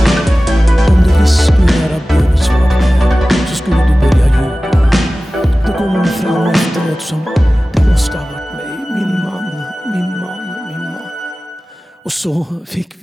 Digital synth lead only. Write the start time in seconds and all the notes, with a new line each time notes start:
0.47 G6
0.78 G6
0.88 F#6
1.08 F#6
1.39 F#6
1.48 F#6
1.59 A6
2.09 F#6
2.40 A6
2.50 A6
2.70 A6
3.01 A6
3.11 F#6
3.21 B6
3.72 A6
4.02 A6
4.12 F#6
4.32 F#6
4.63 F#6
4.73 E6
4.83 G6
5.34 F#6
5.64 F#6
5.74 G6
5.94 G6
6.25 G6
6.35 F#6
6.45 A6
6.76 G6
7.26 A6
7.36 F#6
7.77 F#6